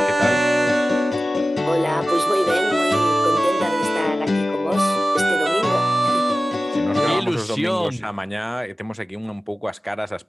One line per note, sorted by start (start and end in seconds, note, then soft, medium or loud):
0.00 1.11 D4 loud
0.00 0.21 D4 soft
0.00 0.22 G4 soft
0.00 0.21 B4 medium
0.21 0.66 B2 medium
0.21 0.67 F#3 medium
0.21 0.66 B3 medium
0.21 0.66 D4 medium
0.21 0.67 F#4 loud
0.21 0.67 C#5 loud
0.67 0.89 B3 medium
0.67 0.89 D4 medium
0.67 0.89 F#4 medium
0.67 0.88 C#5 medium
0.89 1.10 B3 soft
0.89 1.11 D4 medium
0.89 1.12 F#4 medium
0.89 1.12 C#5 medium
1.12 1.34 B3 medium
1.12 1.34 D4 medium
1.12 1.35 F#4 medium
1.12 1.33 C#5 medium
1.35 1.56 B3 soft
1.35 1.56 D4 medium
1.35 1.56 F#4 medium
1.35 1.57 C#5 medium
1.56 2.01 D3 medium
1.56 2.01 A3 medium
1.56 2.02 D4 medium
1.56 2.02 F#4 medium
1.56 2.03 A4 loud
2.01 2.45 A3 medium
2.01 2.47 D4 medium
2.01 2.47 F#4 medium
2.01 2.48 A4 medium
2.08 2.53 D5 medium
2.46 2.69 A3 medium
2.46 2.69 D4 medium
2.46 2.69 F#4 medium
2.46 2.68 A4 medium
2.51 2.74 F#5 loud
2.70 2.90 D4 soft
2.70 2.91 F#4 soft
2.70 2.91 A4 soft
2.70 2.96 E5 loud
2.91 3.36 A2 medium
2.91 3.36 D3 medium
2.91 3.34 A3 medium
2.91 3.36 D4 medium
2.91 3.35 E4 medium
2.91 3.37 A4 medium
2.95 3.40 D5 loud
3.35 3.58 A3 medium
3.35 3.59 D4 medium
3.35 3.59 E4 medium
3.35 3.58 A4 medium
3.35 3.65 C#5 medium
3.59 3.81 A3 soft
3.59 3.82 D4 soft
3.59 3.82 E4 soft
3.59 3.82 A4 soft
3.59 4.06 B4 medium
3.82 4.05 A3 medium
3.82 4.05 D4 medium
3.82 4.03 E4 medium
3.82 4.03 A4 medium
4.04 4.26 A3 soft
4.04 4.26 D4 soft
4.04 4.27 E4 soft
4.04 4.27 A4 medium
4.26 4.70 G3 medium
4.26 4.73 D4 loud
4.26 4.73 G4 medium
4.26 4.74 B4 loud
4.72 4.94 G3 medium
4.72 4.95 D4 medium
4.72 4.95 G4 medium
4.72 4.93 B4 medium
4.77 5.20 D5 medium
4.94 5.17 D4 soft
4.94 5.17 G4 soft
4.94 5.17 B4 soft
5.17 5.62 G3 medium
5.17 5.63 D4 medium
5.17 5.63 G4 medium
5.17 5.63 B4 medium
5.17 5.49 F#5 loud
5.47 5.62 E5 loud
5.62 6.07 B2 medium
5.62 6.07 F#3 medium
5.62 6.06 B3 medium
5.62 6.06 D4 medium
5.62 6.08 F#4 medium
5.62 6.34 D5 medium
6.07 6.29 B3 medium
6.07 6.30 D4 medium
6.07 6.29 F#4 medium
6.07 6.28 C#5 medium
6.29 6.50 B3 soft
6.29 6.51 D4 soft
6.29 6.52 F#4 medium
6.29 6.52 C#5 medium
6.34 6.71 C#5 medium
6.51 6.74 B3 medium
6.51 6.74 D4 medium
6.51 6.72 F#4 medium
6.51 6.72 C#5 medium
6.73 6.95 B3 soft
6.73 6.95 D4 medium
6.73 6.95 F#4 medium
6.73 6.96 C#5 medium
6.95 7.13 D3 medium
6.95 7.14 A3 medium
6.95 7.14 D4 medium
6.95 7.14 F#4 medium
6.95 7.16 D5 medium
6.95 7.15 D5 medium